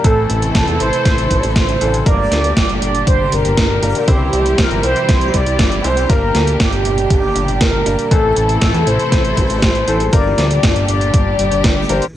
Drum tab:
HH |x-xxxxxxxxxxxxxx|x-xxxxxxx-xxx-xx|x-xxxxxxxxxxxxxx|x-xxxxxxx-xxx-xx|
SD |----o---o---o---|--o-o-------o---|----o---o---o---|--o-o-------o---|
BD |o---o---o-o-o---|o---o---o---o---|o---o---o-o-o---|o---o---o---o---|

HH |x-xxxxxxxxxxxxxx|x-xxxxxxx-xxx-xx|
SD |----o---o---o---|--o-o-------o---|
BD |o---o---o-o-o---|o---o---o---o---|